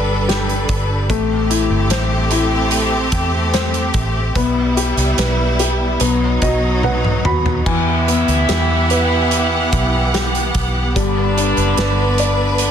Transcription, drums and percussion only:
0.29 snare, closed hi-hat
0.49 closed hi-hat
0.69 kick, closed hi-hat
1.10 kick, closed hi-hat
1.51 closed hi-hat
1.90 snare, closed hi-hat
2.31 closed hi-hat
2.71 closed hi-hat
3.12 kick, closed hi-hat
3.54 snare, closed hi-hat
3.74 closed hi-hat
3.94 kick, closed hi-hat
4.35 kick, closed hi-hat
4.77 closed hi-hat
4.97 closed hi-hat
5.18 snare, closed hi-hat
5.59 closed hi-hat
6.00 closed hi-hat
6.42 kick, closed hi-hat
6.83 high tom
7.04 mid tom
7.25 mid tom
7.46 floor tom
7.66 kick, crash
8.08 closed hi-hat
8.28 closed hi-hat
8.49 snare, closed hi-hat
8.90 closed hi-hat
9.31 closed hi-hat
9.73 kick, closed hi-hat
10.14 snare, closed hi-hat
10.35 closed hi-hat
10.54 kick, closed hi-hat
10.96 kick, closed hi-hat
11.38 closed hi-hat
11.57 closed hi-hat
11.77 snare, closed hi-hat
12.18 closed hi-hat
12.58 closed hi-hat

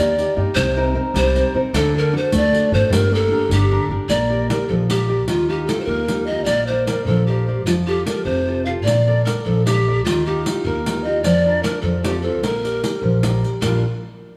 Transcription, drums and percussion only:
0.19 riq
0.57 riq
1.16 riq
1.36 riq
1.74 riq
2.32 riq
2.54 riq
2.93 riq
3.51 riq
4.10 riq
4.50 riq
4.90 riq
5.28 riq
5.69 riq
6.08 riq
6.46 riq
6.87 riq
7.67 riq
8.07 riq
8.87 riq
9.27 riq
9.67 riq
10.07 riq
10.46 riq
10.86 riq
11.24 riq
11.64 riq
12.04 riq
12.43 riq
12.65 riq
12.84 riq
13.23 riq
13.44 riq
13.62 riq

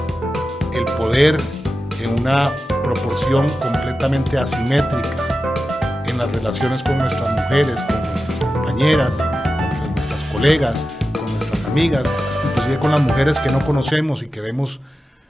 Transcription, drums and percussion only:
0.09 kick, closed hi-hat
0.23 high conga
0.35 cross-stick, closed hi-hat, low conga
0.49 closed hi-hat
0.61 kick, closed hi-hat, high conga
0.75 low conga
0.87 cross-stick, closed hi-hat
1.01 closed hi-hat
1.13 kick, closed hi-hat
1.27 high conga
1.39 cross-stick, closed hi-hat, low conga
1.53 closed hi-hat, high conga
1.65 kick, closed hi-hat
1.91 cross-stick, closed hi-hat
2.05 closed hi-hat
2.17 kick, closed hi-hat
2.31 high conga
2.43 closed hi-hat, low conga
2.57 closed hi-hat
2.69 kick, closed hi-hat
2.83 low conga
2.96 cross-stick, closed hi-hat
3.09 closed hi-hat
3.21 kick, closed hi-hat
3.36 high conga
3.48 closed hi-hat, low conga
3.62 closed hi-hat
3.74 kick, closed hi-hat
4.00 cross-stick, closed hi-hat
4.14 closed hi-hat
4.26 kick, closed hi-hat
4.40 high conga
4.52 cross-stick, closed hi-hat, low conga
4.66 closed hi-hat
4.78 kick, closed hi-hat
4.92 low conga
5.04 cross-stick, closed hi-hat
5.17 closed hi-hat
5.30 kick, closed hi-hat
5.44 high conga
5.56 cross-stick, closed hi-hat, low conga
5.70 closed hi-hat, high conga
5.82 kick, closed hi-hat
6.08 cross-stick, closed hi-hat
6.21 closed hi-hat
6.34 kick, closed hi-hat
6.48 high conga
6.60 closed hi-hat, low conga
6.74 closed hi-hat
6.85 kick, closed hi-hat
7.00 low conga
7.12 cross-stick, closed hi-hat
7.25 closed hi-hat
7.37 kick, closed hi-hat
7.52 high conga
7.63 closed hi-hat, low conga
7.77 closed hi-hat, high conga
7.89 kick, snare
8.03 snare
8.15 snare
8.29 snare
8.41 kick, high tom
8.55 high tom, high conga
8.67 high tom, low conga
8.81 mid tom
8.93 kick, mid tom
9.07 mid tom, low conga
9.19 mid tom
9.33 mid tom
9.45 kick, mid tom
9.59 floor tom, high conga
9.71 floor tom, low conga
9.85 floor tom, high conga
9.97 kick, crash
10.11 cross-stick
10.23 closed hi-hat
10.37 closed hi-hat, high conga
10.49 kick, cross-stick, closed hi-hat
10.75 closed hi-hat, high conga, low conga
10.89 closed hi-hat
11.01 kick, closed hi-hat
11.15 cross-stick
11.27 closed hi-hat
11.41 cross-stick, closed hi-hat
11.53 kick, snare
11.67 high conga
11.79 mid tom, low conga
11.93 floor tom, high conga
12.05 kick, crash
12.19 cross-stick
12.31 closed hi-hat, low conga
12.45 closed hi-hat, high conga
12.57 kick, cross-stick, closed hi-hat
12.83 closed hi-hat, low conga
12.97 cross-stick, closed hi-hat
13.09 kick, closed hi-hat, high conga
13.35 closed hi-hat
13.49 cross-stick, closed hi-hat, high conga
13.60 kick, closed hi-hat
13.86 closed hi-hat, low conga

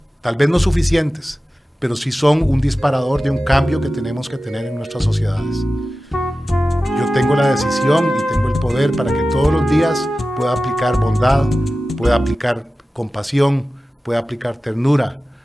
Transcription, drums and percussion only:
6.48 maracas
6.71 maracas
6.86 maracas
7.06 maracas
7.22 low conga, maracas
7.43 maracas
7.59 low conga, maracas
7.80 maracas
7.97 maracas
8.19 maracas
8.33 maracas
8.55 high conga, maracas
8.70 maracas
8.93 high conga, maracas
9.08 low conga, maracas
9.30 maracas
9.44 maracas
9.68 maracas
9.83 maracas
10.03 maracas
10.19 low conga, maracas
10.41 maracas
10.56 low conga, maracas
10.78 maracas
10.94 maracas
11.15 maracas
11.29 maracas
11.52 high conga, maracas
11.66 maracas
11.90 high conga, maracas
12.05 low conga, maracas
12.26 maracas

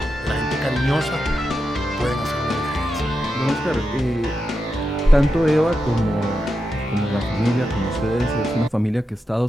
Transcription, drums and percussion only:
0.02 kick, ride
0.27 kick, ride
0.51 snare, ride
0.76 kick, ride
1.01 ride
1.25 kick, ride
1.38 snare
1.51 snare, ride
1.76 kick, ride
2.00 kick, ride
2.26 ride
2.50 snare, ride
2.75 kick, ride
2.88 snare
2.99 kick, ride
3.24 ride
3.49 snare, ride
3.74 kick, ride
3.99 kick, ride
4.24 kick, ride
4.49 snare, ride
4.74 kick, ride
4.99 ride
5.23 kick, ride
5.48 snare, ride
5.73 kick, ride
5.85 snare
5.97 kick, ride
6.22 ride
6.47 snare, ride
6.72 kick, ride
6.96 ride
7.21 kick, ride
7.33 snare
7.45 snare, ride
7.70 kick, ride
7.83 snare
7.95 kick, ride
8.20 kick, ride
8.45 snare, ride

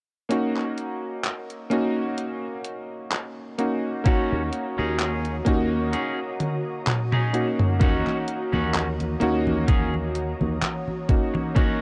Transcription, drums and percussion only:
0.31 closed hi-hat
0.56 clap
0.78 closed hi-hat
1.24 clap, closed hi-hat
1.50 closed hi-hat
1.71 closed hi-hat
2.18 closed hi-hat
2.65 closed hi-hat
3.12 clap, closed hi-hat
3.59 closed hi-hat
4.06 kick, closed hi-hat
4.53 closed hi-hat
4.99 clap, closed hi-hat
5.25 closed hi-hat
5.46 kick, closed hi-hat
5.93 closed hi-hat
6.40 closed hi-hat, high tom
6.87 clap, closed hi-hat, mid tom
7.12 mid tom
7.34 closed hi-hat
7.60 mid tom
7.81 kick, closed hi-hat, high conga
8.07 clap, high conga
8.28 closed hi-hat
8.53 high conga
8.74 clap, closed hi-hat, high conga
9.00 closed hi-hat, high conga
9.21 closed hi-hat
9.47 high conga
9.68 kick, closed hi-hat, high conga
9.94 high conga
10.15 closed hi-hat
10.41 high conga
10.62 clap, closed hi-hat, high conga
10.88 high conga
11.09 kick, closed hi-hat
11.35 high conga
11.56 kick, closed hi-hat, high conga

